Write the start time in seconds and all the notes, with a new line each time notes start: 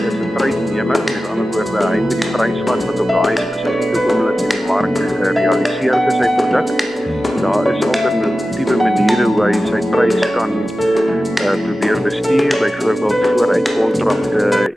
Already playing: E1 F#3 A3 E4 G#4 B4 B5
0.07 A3 E4 F#4 G#4 C#5, cabasa
0.23 F#2
0.39 high bongo, cabasa
0.49 F#1 A3 E4 F#4 G#4 C#5, kick, cabasa
0.67 cabasa
0.93 A3 E4 F#4 G#4 C#5, high bongo, cabasa
1.08 finger snap, cabasa
1.24 cabasa
1.35 A3 E4 F#4 G#4 C#5
1.53 cabasa
1.65 kick, cabasa
1.79 A3 E4 F#4 G#4 C#5, high bongo, cabasa
1.92 C#2 A3 E4 F#4 G#4 E5
2.10 cabasa
2.22 finger snap, high bongo, cabasa
2.36 A3 E4 F#4 G#4 C#5, cabasa
2.51 A1
2.67 high bongo, cabasa
2.78 B1 A3 B3 D4 F#4 A4 C#5, kick, cabasa
2.96 cabasa
3.09 E5
3.22 B3 D4 F#4 A4 C#5, high bongo, cabasa
3.37 D5, finger snap, cabasa
3.53 cabasa
3.63 B3 D4 F#4 A4 C#5, high bongo
3.67 C#5
3.82 cabasa
3.94 B4, kick, cabasa
4.07 B3 D4 F#4 A4 C#5, high bongo, cabasa
4.36 A1 B3 D4 F#4 A4 C#5, cabasa
4.51 finger snap, high bongo, cabasa
4.65 B3 D4 F#4 A4 C#5, cabasa
4.80 F#1
4.96 high bongo, cabasa
5.07 B3 D4 F#4 A4 C#5, kick, cabasa
5.24 cabasa
5.36 E5
5.51 B3 D4 F#4 A4 C#5, high bongo, cabasa
5.65 D5, finger snap, cabasa
5.82 cabasa
5.93 B3 D4 F#4 A4 C#5 F#5
6.10 cabasa
6.22 F#5, kick, cabasa
6.37 B3 D4 F#4 A4 C#5, high bongo, cabasa
6.51 A1
6.65 B3 D4 F#4 A4 C#5, cabasa
6.79 finger snap, high bongo, cabasa
6.94 B3 D4 F#4 A4 C#5, cabasa
7.25 high bongo, cabasa
7.35 F#1 F#3 A3 C#4 E4 F#4 G#4 C#5, kick, cabasa
7.53 cabasa
7.66 C#5
7.80 A3 E4 F#4 G#4 C#5, high bongo, cabasa
7.94 E5, finger snap, cabasa
8.10 cabasa
8.21 A3 E4 F#4 G#4 C#5, high bongo
8.39 cabasa
8.51 kick, cabasa
8.65 A3 E4 F#4 G#4 C#5, high bongo, cabasa
8.80 F#5
8.93 E1 A3 E4 F#4 G#4 C#5, cabasa
9.09 A5, finger snap, high bongo, cabasa
9.22 G#3 A3 E4 F#4 C#5, cabasa
9.37 F#2
9.53 high bongo, cabasa
9.65 F#1 A3 E4 F#4 G#4 C#5, kick, cabasa
9.82 cabasa
9.94 A4
10.08 A3 E4 F#4 G#4 C#5, high bongo, cabasa
10.22 C#5, finger snap, cabasa
10.39 cabasa
10.50 A3 E4 F#4 G#4 C#5
10.67 kick, cabasa
10.78 A4, kick, cabasa
10.95 A3 E4 F#4 G#4 C#5, high bongo, cabasa
11.07 F#1 A3 E4 F#4 E5 G#5
11.25 cabasa
11.37 finger snap, high bongo, cabasa
11.51 A3 E4 F#4 G#4 C#5, cabasa
11.65 F#2, kick
11.82 high bongo, cabasa
11.92 B1 B3 D4 F#4 A4 C#5, kick, cabasa
12.10 cabasa
12.23 A4, cabasa
12.37 B3 D4 F#4 A4 C#5, high bongo, cabasa
12.51 C#5, finger snap, cabasa
12.68 cabasa
12.78 B3 D4 F#4 A4 C#5, high bongo, cabasa
12.95 kick, cabasa
13.08 B4, kick, cabasa
13.22 B3 D4 F#4 A4 C#5, high bongo, cabasa
13.38 cabasa
13.51 A1 B3 D4 F#4 A4 C#5, cabasa
13.66 finger snap, high bongo, cabasa
13.80 B3 D4 F#4 A4 C#5
13.94 F#1, cabasa
14.10 high bongo, cabasa
14.22 B1 B3 D4 F#4 A4 C#5, kick, cabasa
14.39 cabasa
14.52 B4, cabasa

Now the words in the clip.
is 'n prysnemer, met ander woorde, hy moet die prys vat wat op daai spesifieke oomblik in die mark uh, realiseer vir sy produk. Hmm. Daar is alternatiewe maniere hoe hy sy prys kan uh probeer bestuur, byvoorbeeld vooruitkontrakte